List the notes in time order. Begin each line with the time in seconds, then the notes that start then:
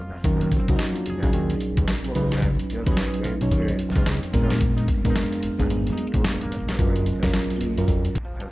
0.24 D#2 F#3 C#4 D#4 A#4, kick, closed hi-hat
0.41 closed hi-hat
0.51 kick, closed hi-hat
0.68 C#2 F#3 C#4 D#4 F#4, kick, closed hi-hat
0.79 snare, closed hi-hat
0.96 closed hi-hat
1.06 C#2, closed hi-hat
1.22 C#2 F#3 C#4 D#4 G#4, kick, closed hi-hat
1.33 D#2, closed hi-hat
1.50 closed hi-hat
1.61 closed hi-hat
1.77 D#2, kick, closed hi-hat
1.88 snare, closed hi-hat
2.04 closed hi-hat
2.14 C#2 F#3 C#4 D#4 B4, closed hi-hat
2.32 snare, closed hi-hat
2.42 kick, closed hi-hat
2.59 closed hi-hat
2.70 closed hi-hat
2.86 D#2 F#3 C#4 D#4 B4, kick, closed hi-hat
2.97 snare, closed hi-hat
3.14 closed hi-hat
3.24 B1, closed hi-hat
3.41 B1 F#3 C#4 D#4 C#5, closed hi-hat
3.51 D#2, kick, closed hi-hat
3.68 closed hi-hat
3.79 closed hi-hat
3.96 C#2, kick, closed hi-hat
4.06 C#2, snare, closed hi-hat
4.23 closed hi-hat
4.33 A#1 G#3 B3 D4 A#4, kick, closed hi-hat
4.50 snare, closed hi-hat
4.61 kick, closed hi-hat
4.78 closed hi-hat
4.88 kick, closed hi-hat
5.05 A#1 G#3 B3 D4 A#4, kick, closed hi-hat
5.16 snare, closed hi-hat
5.32 closed hi-hat
5.43 G#1, closed hi-hat
5.59 G#1 G#3 B3 D4 G#4, kick, closed hi-hat
5.70 G#1, closed hi-hat
5.87 closed hi-hat
5.98 closed hi-hat
6.14 A#1, kick, closed hi-hat
6.24 snare, closed hi-hat
6.41 closed hi-hat
6.52 closed hi-hat
6.68 snare, closed hi-hat
6.79 F#1 F#3 C#4 F4 A#4, kick, closed hi-hat
6.96 closed hi-hat
7.06 closed hi-hat
7.23 F1 F#3 C#4 F4 A#4, kick, snare, closed hi-hat
7.34 snare, closed hi-hat
7.50 closed hi-hat
7.61 F#1, closed hi-hat
7.77 F#1 F#3 C#4 F4 A#4, closed hi-hat
7.88 F1, kick, closed hi-hat
8.05 closed hi-hat